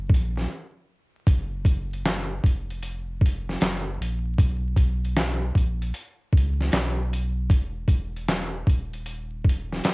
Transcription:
0.10 sub bass A#1, kick
0.14 closed hi-hat
0.37 snare
1.27 sub bass F#1, kick, closed hi-hat
1.65 kick, closed hi-hat
1.93 closed hi-hat
2.05 snare, clap, closed hi-hat
2.44 sub bass F1, kick, closed hi-hat
2.71 closed hi-hat
2.83 closed hi-hat
3.21 kick
3.26 closed hi-hat
3.49 snare
3.61 sub bass F#1, snare, clap, closed hi-hat
4.00 sub bass A#1, closed hi-hat
4.38 sub bass B1, kick, closed hi-hat
4.76 kick, closed hi-hat
5.05 closed hi-hat
5.16 snare, clap, closed hi-hat
5.55 sub bass A#1, kick, closed hi-hat
5.82 closed hi-hat
5.94 closed hi-hat
6.33 sub bass C#2, kick
6.37 closed hi-hat
6.61 snare
6.72 sub bass B1, snare, clap, closed hi-hat
7.13 closed hi-hat
7.50 sub bass E1, kick, closed hi-hat
7.88 kick, closed hi-hat
8.16 closed hi-hat
8.28 snare, clap, closed hi-hat
8.67 sub bass D#1, kick, closed hi-hat
8.94 closed hi-hat
9.06 closed hi-hat
9.45 kick
9.49 closed hi-hat
9.72 snare
9.84 snare, clap, closed hi-hat

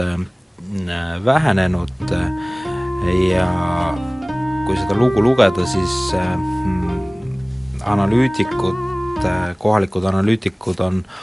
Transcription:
1.35 upright bass C2
2.00 upright bass C2, oud D#4, clarinet D#4
2.64 upright bass C2, clarinet F4, oud F4
3.30 upright bass C2, oud D#4, clarinet D#4
3.39 oud D4
3.45 oud D#4
3.80 oud D4
3.95 clarinet C4, oud C4
4.22 oud F4
4.28 upright bass C2, clarinet D#4, oud D#4
4.77 oud F4
4.94 upright bass C2, oud G4, clarinet G4
5.42 oud F4, clarinet F4
5.59 upright bass C2, clarinet F4, oud F4
5.65 clarinet D#4
5.74 oud F4, clarinet F4
6.09 oud D#4, clarinet D#4
6.24 upright bass C2, oud D#4, clarinet D#4
6.82 oud G4
6.89 oud F4
7.22 upright bass C2
7.86 upright bass C2, oud D#4, clarinet D#4
8.45 oud D#4
8.51 upright bass C2, clarinet F4, oud F4
9.16 upright bass C2, oud D#4, clarinet D#4

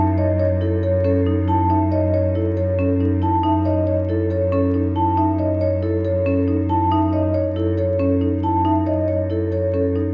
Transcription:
Already playing: cello F#2, marimba D#4, vibraphone E5
0.18 marimba C#5, vibraphone D#5
0.40 marimba C#5
0.61 marimba E4, vibraphone A4
0.83 marimba A4, vibraphone C#5
1.04 marimba C#4, vibraphone A4
1.26 marimba D#4
1.48 marimba E4, vibraphone A5
1.70 marimba D#4, vibraphone E5
1.92 marimba C#5, vibraphone D#5
2.14 marimba C#5
2.35 marimba E4, vibraphone A4
2.57 marimba A4, vibraphone C#5
2.79 marimba C#4, vibraphone A4
3.00 marimba D#4
3.22 marimba E4, vibraphone A5
3.43 marimba D#4, vibraphone E5
3.65 marimba C#5, vibraphone D#5
3.87 marimba C#5
4.09 marimba E4, vibraphone A4
4.30 marimba A4, vibraphone C#5
4.52 marimba C#4, vibraphone A4
4.74 marimba D#4
4.96 marimba E4, vibraphone A5
5.17 marimba D#4, vibraphone E5
5.38 marimba C#5, vibraphone D#5
5.61 marimba C#5
5.83 marimba E4, vibraphone A4
6.05 marimba A4, vibraphone C#5
6.26 marimba C#4, vibraphone A4
6.48 marimba D#4
6.69 marimba E4, vibraphone A5
6.91 marimba D#4, vibraphone E5
7.13 marimba C#5, vibraphone D#5
7.34 marimba C#5
7.56 marimba E4, vibraphone A4
7.77 marimba A4, vibraphone C#5
7.99 marimba C#4, vibraphone A4
8.21 marimba D#4
8.43 marimba E4, vibraphone A5
8.65 marimba D#4, vibraphone E5
8.86 marimba C#5, vibraphone D#5
9.08 marimba C#5
9.30 marimba E4, vibraphone A4
9.52 marimba A4, vibraphone C#5
9.74 marimba C#4, vibraphone A4
9.96 marimba D#4

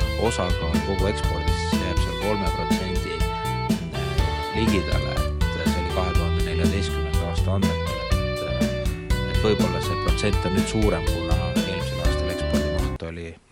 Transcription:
Already playing: lead electric guitar C5
0.00 picked electric bass D2, clean electric guitar E4 A4, kick, open hi-hat
0.25 clean electric guitar E4 G4, lead electric guitar B4, closed hi-hat
0.49 clean electric guitar F#4 A4, kick, closed hi-hat
0.61 picked electric bass D2
0.74 picked electric bass D2, clean electric guitar E4 G4, lead electric guitar A4, snare, closed hi-hat
0.98 picked electric bass D2, clean electric guitar D4 F#4, kick, closed hi-hat
1.24 picked electric bass D2, lead electric guitar A4, kick, closed hi-hat
1.48 picked electric bass E2, clean electric guitar F#4 A4, kick, closed hi-hat
1.72 picked electric bass D2, clean electric guitar E4 A4, lead electric guitar B4, snare, closed hi-hat
1.96 picked electric bass A1, clean electric guitar C4 F#4, kick, open hi-hat
2.21 clean electric guitar E4 G4, lead electric guitar A4, closed hi-hat
2.46 clean electric guitar F#4 A4, kick, closed hi-hat
2.58 picked electric bass A1
2.70 picked electric bass A1, clean electric guitar E4 G4, snare, closed hi-hat
2.95 picked electric bass A1, kick, closed hi-hat
3.20 picked electric bass A1, clean electric guitar E4 A4, kick, closed hi-hat
3.45 picked electric bass B1, clean electric guitar E4 G4, closed hi-hat
3.69 picked electric bass A1, clean electric guitar E4 G4, snare, closed hi-hat
3.93 picked electric bass C2, clean electric guitar F#4 A4, lead electric guitar G4, open hi-hat
4.18 picked electric bass D2, clean electric guitar D4 F#4, lead electric guitar A4, kick, crash
4.43 closed hi-hat
4.55 picked electric bass D2, clean electric guitar E4 G4
4.67 picked electric bass D2, clean electric guitar D4 F#4, lead electric guitar C5, snare, closed hi-hat
4.92 picked electric bass C2, clean electric guitar D4 F#4, kick, closed hi-hat
5.17 picked electric bass D2, lead electric guitar D5, kick, closed hi-hat
5.41 picked electric bass E2, clean electric guitar F#4 A4, lead electric guitar B4, kick, closed hi-hat
5.66 picked electric bass D2, lead electric guitar A4, snare, closed hi-hat
5.90 picked electric bass D2, clean electric guitar D4 F#4, lead electric guitar G4, closed hi-hat
6.14 picked electric bass E2, clean electric guitar E4 G4, kick, closed hi-hat
6.40 kick, closed hi-hat
6.51 picked electric bass E2, clean electric guitar F#4 A4
6.64 picked electric bass E2, clean electric guitar E4 G4, snare, closed hi-hat
6.88 picked electric bass D2, clean electric guitar E4 G4, closed hi-hat
7.13 picked electric bass E2, clean electric guitar G4 B4, kick, closed hi-hat
7.38 picked electric bass F#2, clean electric guitar F#4 A4, kick, closed hi-hat
7.62 picked electric bass E2, clean electric guitar G4 B4, lead electric guitar B4, snare, closed hi-hat
7.86 picked electric bass A1, clean electric guitar B4 D5, lead electric guitar C5, closed hi-hat
8.11 picked electric bass B1, clean electric guitar D4 F#4, lead electric guitar D5, kick, closed hi-hat
8.36 closed hi-hat
8.48 picked electric bass B1, clean electric guitar E4 G4
8.61 picked electric bass B1, clean electric guitar D4 F#4, snare, closed hi-hat
8.85 picked electric bass A1, clean electric guitar D4 F#4, kick, closed hi-hat
9.10 picked electric bass B1, lead electric guitar B4, kick, closed hi-hat
9.34 picked electric bass C2, clean electric guitar F#4 A4, kick, closed hi-hat
9.59 picked electric bass B1, lead electric guitar A4, snare, closed hi-hat
9.83 picked electric bass G1, clean electric guitar D4 F#4, lead electric guitar F#4, closed hi-hat
10.08 picked electric bass A1, clean electric guitar E4 G4, lead electric guitar G4, kick, closed hi-hat
10.33 lead electric guitar A4, kick, closed hi-hat
10.45 picked electric bass A1, clean electric guitar F#4 A4
10.57 picked electric bass A1, clean electric guitar E4 G4, snare, closed hi-hat
10.82 picked electric bass G1, clean electric guitar E4 G4, kick, closed hi-hat
11.06 picked electric bass A1, clean electric guitar E4 A4, lead electric guitar C5, kick, closed hi-hat
11.31 picked electric bass B1, clean electric guitar E4 G4, kick, closed hi-hat
11.55 picked electric bass A1, clean electric guitar E4 A4, lead electric guitar B4, snare, closed hi-hat
11.80 picked electric bass C2, clean electric guitar A4 C5, lead electric guitar C5, open hi-hat
12.05 picked electric bass D2, upright piano C4 D4 F#4, clean electric guitar D4 F#4, lead electric guitar D5, kick, closed hi-hat
12.29 upright piano C4 D4 E4, closed hi-hat
12.41 picked electric bass D2, clean electric guitar E4 G4
12.53 picked electric bass D2, upright piano C4 D4 F#4, clean electric guitar D4 F#4, snare, closed hi-hat
12.78 picked electric bass C2, upright piano C4 D4 F#4, clean electric guitar D4 F#4, kick, closed hi-hat

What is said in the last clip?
osakaal kogu ekspordis, see jääb seal kolme protsendi äh, ligidale, et see oli kahe tuhande neljateistkümnenda aasta andmetel, et äh, et võib-olla see protsent on nüüd suurem, kuna eelmisel aastal ekspordimaht oli,